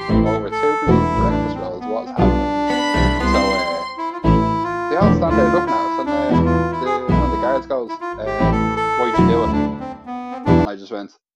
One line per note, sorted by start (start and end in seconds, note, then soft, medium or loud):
0.09 0.31 A1 medium
0.09 0.18 E3 medium
0.09 0.31 A3 medium
0.09 0.18 A3 medium
0.09 0.31 C4 medium
0.09 0.18 C4 medium
0.09 0.31 E4 medium
0.09 0.18 E4 medium
0.25 0.36 A4 medium
0.51 0.90 A4 medium
0.87 1.09 E1 medium
0.87 0.96 E3 medium
0.87 1.09 A3 medium
0.87 0.96 A3 medium
0.87 1.09 C4 medium
0.87 0.97 D4 medium
0.87 1.09 E4 medium
0.87 1.28 E4 medium
0.87 0.97 F#4 medium
1.13 1.35 A1 medium
1.13 1.35 F#3 medium
1.13 1.35 D4 medium
1.13 1.35 E4 medium
1.29 1.52 D4 medium
1.55 1.66 C4 medium
1.80 2.03 B3 medium
2.05 2.11 C4 medium
2.17 2.39 B1 medium
2.17 2.26 B2 medium
2.17 2.26 D3 medium
2.17 2.39 G3 medium
2.17 2.26 G3 medium
2.17 2.39 B3 medium
2.17 2.26 B3 medium
2.17 3.17 D4 medium
2.17 2.39 F4 medium
2.17 2.27 F4 medium
2.68 2.77 B3 medium
2.68 3.16 B5 medium
2.94 3.17 B1 medium
2.94 3.04 C3 medium
2.94 3.04 E3 medium
2.94 3.16 G3 medium
2.94 3.04 G3 medium
2.94 3.18 A3 medium
2.94 3.16 B3 medium
2.94 3.04 C4 medium
2.94 3.04 E4 medium
2.94 3.16 F4 medium
3.20 3.42 C2 medium
3.20 3.42 G3 medium
3.20 3.34 B3 medium
3.20 3.42 C4 medium
3.20 3.42 E4 medium
3.20 3.81 C6 loud
3.34 3.82 C4 medium
3.98 4.10 E4 medium
4.12 4.18 F4 medium
4.23 4.46 A1 medium
4.23 4.33 E3 medium
4.23 4.45 A3 medium
4.23 4.33 A3 medium
4.23 4.45 C#4 medium
4.23 4.33 C#4 medium
4.23 4.63 E4 medium
4.23 4.45 E4 medium
4.23 4.33 E4 medium
4.64 4.99 F4 medium
5.01 5.23 E1 medium
5.01 5.10 D3 medium
5.01 5.10 F3 medium
5.01 5.23 A3 medium
5.01 5.10 A3 medium
5.01 5.23 C#4 medium
5.01 5.10 D4 medium
5.01 5.23 E4 medium
5.01 5.10 E4 medium
5.01 5.13 G4 medium
5.26 5.49 D2 medium
5.26 5.48 F3 medium
5.26 5.48 D4 medium
5.26 5.49 E4 medium
5.26 5.64 F4 loud
5.66 6.02 E4 medium
6.05 6.31 D2 soft
6.05 6.30 D4 medium
6.29 6.53 E2 medium
6.29 6.39 B2 medium
6.29 6.39 E3 medium
6.29 6.39 G#3 medium
6.29 6.52 G#3 medium
6.29 6.39 B3 medium
6.29 6.52 B3 medium
6.29 6.52 E4 medium
6.29 6.40 E4 medium
6.29 6.38 E4 medium
6.45 6.71 F4 medium
6.72 6.83 E4 medium
6.85 6.96 G#4 medium
7.08 7.31 B1 medium
7.08 7.17 B2 medium
7.08 7.18 E3 medium
7.08 7.31 G#3 medium
7.08 7.18 G#3 medium
7.08 7.18 B3 medium
7.08 7.31 B3 medium
7.08 7.31 E4 medium
7.08 7.18 E4 medium
7.08 7.58 E4 medium
7.88 7.94 E4 medium
8.01 8.12 F4 medium
8.13 8.39 G1 soft
8.26 8.50 G4 medium
8.38 8.61 A1 medium
8.38 8.49 E3 medium
8.38 8.61 A3 medium
8.38 8.49 A3 medium
8.38 8.61 C4 medium
8.38 8.49 C4 medium
8.38 8.61 E4 medium
8.38 8.49 E4 medium
8.51 8.75 A4 medium
8.76 9.14 A4 medium
9.13 9.39 E1 medium
9.13 9.26 D3 medium
9.13 9.39 A3 medium
9.13 9.39 C4 medium
9.13 9.52 E4 medium
9.13 9.39 E4 medium
9.17 9.26 F#3 medium
9.17 9.27 A3 medium
9.17 9.27 E4 medium
9.17 9.27 F#4 medium
9.43 9.65 D2 medium
9.43 9.65 F#3 medium
9.43 9.65 D4 medium
9.43 9.66 E4 medium
9.53 9.65 D4 medium
9.80 9.92 C4 medium
10.06 10.34 B3 medium
10.31 10.38 C4 medium
10.45 10.65 E2 loud
10.45 10.56 B2 medium
10.45 10.57 E3 medium
10.45 10.65 G3 medium
10.45 10.57 G3 medium
10.45 10.65 B3 medium
10.45 10.56 B3 medium
10.45 10.65 D4 medium
10.45 10.65 E4 medium
10.45 10.57 E4 medium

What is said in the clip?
Over two bleeding breakfast rolls. What's happening? So uh, they all stand there looking at us, and uh, the one of the guards goes, uh, "Why'd you do it?" And I just went,